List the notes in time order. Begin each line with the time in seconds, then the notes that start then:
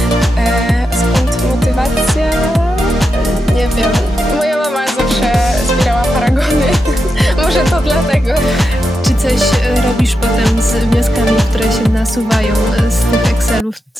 Already playing: A#3 F4 D5
0.11 A#1 F3 A#3 D4 A#4 D5, clap, closed hi-hat
0.22 kick, clap, closed hi-hat
0.46 A#1 F3 A#3 D4 A#4 F5, open hi-hat, ride
0.57 closed hi-hat
0.69 kick, closed hi-hat
0.92 A#1 F3 A#3 D4 A#4 F5, open hi-hat, ride
1.04 closed hi-hat
1.15 kick, clap, closed hi-hat
1.27 A#1 F3 A#3 D4 A#4 D5, closed hi-hat
1.39 open hi-hat, ride
1.50 closed hi-hat
1.62 D#1 G3 A#3 D#4 G4 A#4 D#5, kick, closed hi-hat
1.74 closed hi-hat
1.85 open hi-hat, ride
1.97 D#1 G3 A#3 D#4 A#4 D#5, closed hi-hat
2.08 kick, clap, closed hi-hat
2.32 D#1 G3 A#3 D#4 A#4 F5, open hi-hat, ride
2.43 closed hi-hat
2.55 kick, closed hi-hat
2.78 D#1 G3 A#3 D#4 A#4 F5, open hi-hat, ride
2.90 closed hi-hat
3.01 kick, clap, closed hi-hat
3.13 D#1 G3 A#3 D#4 A#4 D#5, closed hi-hat
3.25 open hi-hat, ride
3.37 closed hi-hat
3.48 D#1 G3 A#3 D#4 A#4 D#5 F5, kick, closed hi-hat
3.60 closed hi-hat
3.71 open hi-hat, ride
3.83 D#1 G3 A#3 D#4 A#4 D#5, clap, closed hi-hat
3.94 kick, clap, closed hi-hat
4.06 closed hi-hat
4.18 D#1 G3 A#3 D#4 A#4 F5, open hi-hat, ride
4.29 closed hi-hat
4.41 closed hi-hat
4.53 closed hi-hat
4.64 open hi-hat, ride
4.76 closed hi-hat
4.87 snare, clap, closed hi-hat
4.99 D#1 G3 A#3 D#4 A#4 C5, snare, closed hi-hat
5.11 snare, open hi-hat, ride
5.23 snare, closed hi-hat
5.34 F1 F3 A3 C4 F4 A4 C5, kick, closed hi-hat, crash
5.46 closed hi-hat
5.57 open hi-hat, ride
5.69 F1 F3 A3 C4 A4 C5, closed hi-hat
5.80 kick, clap, closed hi-hat
5.92 closed hi-hat
6.04 F1 F3 A3 C4 A4 D5, open hi-hat, ride
6.16 closed hi-hat
6.27 kick, closed hi-hat
6.39 closed hi-hat
6.50 F1 F3 A3 C4 A4 D5, open hi-hat, ride
6.62 closed hi-hat
6.74 kick, clap, closed hi-hat
6.85 F1 F3 A3 C4 A4 C5, closed hi-hat
6.97 open hi-hat, ride
7.09 closed hi-hat
7.20 F1 F3 A3 C4 A4 C5 D5, kick, closed hi-hat
7.32 closed hi-hat
7.43 open hi-hat, ride
7.55 F1 F3 A3 C4 A4 C5, clap, closed hi-hat
7.67 kick, clap, closed hi-hat
7.78 closed hi-hat
7.90 F1 F3 A3 C4 A4 D5, open hi-hat, ride
8.02 closed hi-hat
8.13 kick, closed hi-hat
8.25 closed hi-hat
8.36 F1 F3 A3 C4 A4 D5, open hi-hat, ride
8.48 closed hi-hat
8.60 kick, clap, closed hi-hat
8.71 F2 F3 A3 C4 A4 C5, closed hi-hat
8.83 open hi-hat, ride
8.95 closed hi-hat
9.06 G1 G3 A#3 D4 A4 D5, kick, closed hi-hat
9.18 closed hi-hat
9.30 open hi-hat, ride
9.41 G1 G3 A#3 D4 A4 D5, closed hi-hat
9.53 kick, clap, closed hi-hat
9.64 closed hi-hat
9.76 G1 G3 A#3 D4 A4 F5, open hi-hat, ride
9.88 closed hi-hat
9.99 kick, closed hi-hat
10.11 closed hi-hat
10.22 G1 G3 A#3 D4 A4 F5, open hi-hat, ride
10.34 closed hi-hat
10.46 kick, clap, closed hi-hat
10.57 G1 G3 A#3 D4 A4 D5, closed hi-hat
10.69 open hi-hat, ride
10.81 closed hi-hat
10.92 G1 G3 A#3 D4 A4 D5, kick, closed hi-hat
11.04 closed hi-hat
11.16 open hi-hat, ride
11.27 G1 G3 A#3 D4 A4 D5, clap, closed hi-hat
11.39 kick, clap, closed hi-hat
11.50 closed hi-hat
11.62 G1 G3 A#3 D4 A4 F5, open hi-hat, ride
11.74 closed hi-hat
11.85 kick, closed hi-hat
11.97 closed hi-hat
12.09 open hi-hat, ride
12.20 closed hi-hat
12.32 kick, clap, closed hi-hat
12.43 G1 G3 A#3 D4 A4 C5, closed hi-hat
12.55 open hi-hat, ride
12.67 closed hi-hat
12.78 A#1 F3 A#3 D4 F4 A#4 D5, kick, closed hi-hat
12.90 closed hi-hat
13.02 open hi-hat, ride
13.13 A#1 F3 A#3 D4 A#4 D5, closed hi-hat
13.25 kick, clap, closed hi-hat
13.37 closed hi-hat
13.48 A#1 F3 A#3 D4 A#4 F5, open hi-hat, ride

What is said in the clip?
E, skąd motywacja? Nie wiem. Moja mama zawsze zbierała paragony. Może to dlatego. Czy coś e, robisz potem z wnioskami, które się nasuwają e, z tych Excelów, w